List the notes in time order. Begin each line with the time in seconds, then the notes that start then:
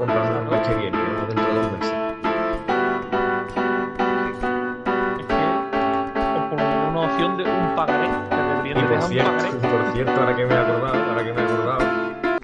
0.08 F3 A3 E4
0.51 F3 A3 E4
0.93 F3 A3 E4
1.36 F3 A3 E4
1.81 A3 E4
2.24 F3 A3 E4
2.68 G3 B3 F#4
3.12 G3 B3 F#4
3.56 G3 B3 F#4
3.99 G3 B3 F#4
4.42 B3 F#4
4.86 G3 B3 F#4
5.29 A3 C#4 G4
5.73 A3 C#4 G4
6.15 A3 C#4 G4
6.58 A3 C#4 G4
7.02 C#4 G4
7.45 A3 C#4 G4
7.88 B3 D4 F#4
8.31 B3 D4 F#4
8.75 B3 D4 F#4
9.19 B3 D4 F#4
9.63 B3 D4 F#4
10.07 B3 D4 F#4
10.50 A3 E4 F4
10.93 A3 E4 F4
11.37 A3 E4 F4
11.80 A3 E4 F4
12.23 E4 F4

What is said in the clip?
comprármelo el Claro. mes que viene o dentro de dos meses. Es que, o por lo menos una opción de un pagaré, te deberían de dejar un cierto, pagaré. y por cierto, ahora que me he acordado, ahora que me he acordado,